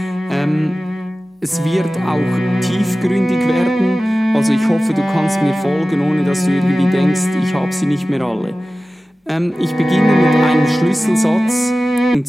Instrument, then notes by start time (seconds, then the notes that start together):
cello
Already playing: F#3
1.50 E3
1.96 B2 F#3
3.05 B3
3.99 A3
4.95 G3
5.65 F#3
9.55 D#3 B3
11.02 A3
11.48 B3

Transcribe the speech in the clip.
Ähm, es wird auch tiefgründig werden, also ich hoffe, du kannst mir folgen, ohne dass du irgendwie denkst, ich habe sie nicht mehr alle. Ähm, ich beginne mit einem Schlüsselsatz, und